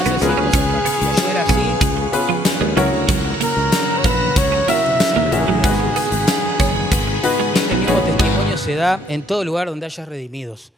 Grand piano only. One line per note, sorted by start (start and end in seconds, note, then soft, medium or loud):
0.00 0.21 B3 medium
0.00 0.24 D#4 medium
0.00 0.23 F#4 medium
0.00 0.22 G#4 medium
0.00 0.23 C#5 medium
0.21 1.13 C#3 medium
0.21 1.24 B3 medium
0.21 1.24 C#4 medium
0.21 1.24 F4 medium
0.21 1.24 G#4 medium
0.21 0.28 A#4 medium
0.29 1.27 B4 medium
2.12 2.56 B3 medium
2.12 2.56 C#4 medium
2.12 2.56 F4 medium
2.12 2.56 G#4 medium
2.12 2.57 B4 loud
2.76 3.69 C#3 medium
2.76 3.79 C#4 medium
2.76 3.79 E4 medium
2.76 3.79 F#4 medium
2.76 3.79 A#4 loud
2.76 3.79 C#5 loud
4.68 5.11 C#4 medium
4.68 5.11 E4 medium
4.68 5.12 F#4 medium
4.68 5.12 A#4 medium
4.68 5.12 E5 medium
5.32 5.53 C#4 medium
5.32 5.54 E4 medium
5.32 5.54 F#4 medium
5.32 5.54 A#4 medium
5.32 5.54 E5 medium
5.63 6.56 G#2 medium
5.63 6.50 B3 medium
5.63 6.50 D#4 medium
5.63 6.51 F#4 medium
5.63 6.51 G#4 medium
5.63 6.51 B4 medium
7.23 7.67 B3 medium
7.23 7.67 D#4 medium
7.23 7.67 F#4 medium
7.23 7.67 G#4 medium
7.23 7.67 B4 loud
7.87 8.09 B3 medium
7.87 8.09 D#4 medium
7.87 8.09 F#4 medium
7.87 8.09 G#4 medium
7.87 8.10 C#5 loud
8.20 8.49 G#1 medium
8.20 8.49 D#4 medium
8.20 8.49 F#4 medium
8.20 8.49 G#4 medium
8.20 8.49 B4 medium